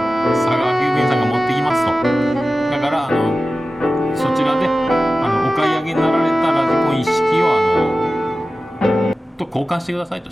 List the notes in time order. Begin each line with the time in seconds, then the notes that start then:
Already playing: A2 G3 A3 B3 C4 E4 G4 A4 B4
0.23 B2 B3 C4 F#4 A4
0.31 D4
0.63 F#4
0.95 B2 B3 D4 F#4 A4
1.33 F#4
1.70 E4
2.02 B2 B3 C4 D4 F#4 B4
2.09 D4
2.35 C#4
2.42 D4
3.09 E3 B3 D4 F#4 G4 A4
3.80 E3 D4 F#4 G4 A4 B4
4.20 C4
4.87 E3 B3 D4 E4 G4 B4 F#5
5.26 G4
5.62 F#4
5.93 E3 B3 D4 E4 F#4 G4
5.97 A4
6.66 E3 B3 D4 F#4 G4 A4
7.07 A4
7.73 E3 B3 D4 F#4 G4 B4
8.81 A2 G3 B3 C4 A4